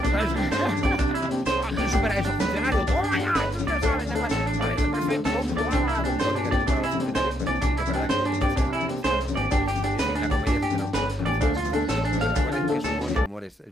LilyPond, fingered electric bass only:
\new Staff \with { instrumentName = "Fingered electric bass" } { \clef bass \time 12/8 \key c \major \tempo 4. = 127 c,4. g,4. c4. c,4 c,8 | g,,4. d,4. g,4. g,,4 des,8 | d,4. a,,4. d4. d,4 d,8 | c,4. g,4. c4. c,4 c,8 |
c,4. g,4. c4. c,4 aes,,8 | g,,4. d,4. g,4. g,,4 a,,8 | d,4. a,,4. d4. d,4 d,8 | }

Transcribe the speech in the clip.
¿Sabes? ¿Quién supera eso? Funcionario, toma ya, esto es que lo sabes. Perfecto, todo el mundo, ah, con todo mi cariño para los funcionarios, pero sí que es verdad que tienen ese, ese halo de, de- En la comedia siempre nos hacemos chiste con eso, pero que recuerden que es humor y el humor es, es